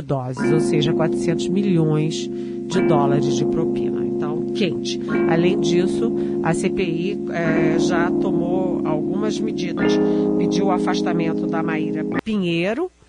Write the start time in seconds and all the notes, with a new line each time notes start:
0.37 C#3 G#3 A#3
0.43 C4 F4
2.71 C#3 G#3
2.76 A#3 C4 F4
5.08 F#2 D#3 G#3 A#3
5.13 C#4 F4
7.43 F#2 D#3 G#3
7.47 A#3 C#4 D#4
7.57 F4
9.78 F3 G#3 C4
9.83 D#4 G#4
12.12 A#2 F3 C4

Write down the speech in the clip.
doses, ou seja, 400 milhões de dólares de propina. Então, quente. Além disso, a CPI eh, já tomou algumas medidas. Pediu o afastamento da Maíra Pinheiro,